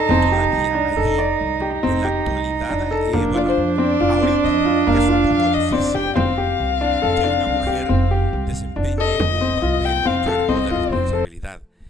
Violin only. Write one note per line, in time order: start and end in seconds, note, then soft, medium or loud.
0.00 0.53 A5 medium
3.38 3.42 D5 medium
3.48 3.77 C5 medium
3.79 4.46 D5 medium
4.45 4.90 D#5 medium
4.89 5.31 F5 medium
5.31 5.55 F5 medium
5.54 5.76 D#5 medium
5.74 5.97 D5 medium
5.96 6.17 G5 medium
6.18 8.72 F5 medium
9.00 9.87 D#5 medium
9.85 10.08 G5 medium
10.06 10.51 F5 medium
10.49 10.94 D#5 medium
10.92 11.25 C5 medium